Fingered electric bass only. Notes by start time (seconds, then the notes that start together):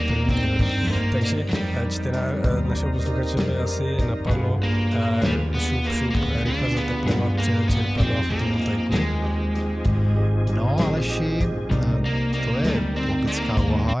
Already playing: D#2
0.59 G2
1.52 F2
2.44 D#2
3.36 F2
4.30 G2
5.22 D#2
6.15 D2
7.06 G2
8.00 F2
8.92 D#2
9.86 G#1
10.78 A#1
11.71 C2
12.63 D2
13.57 D#2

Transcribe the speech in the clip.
První nejhorší. Ne? Takže eh, čtená eh, našeho posluchače by asi napadlo eh, šup, šup, rychle zateplovat, přidat čerpadlo a fotovoltaiku. No, Aleši, to je logická úvaha.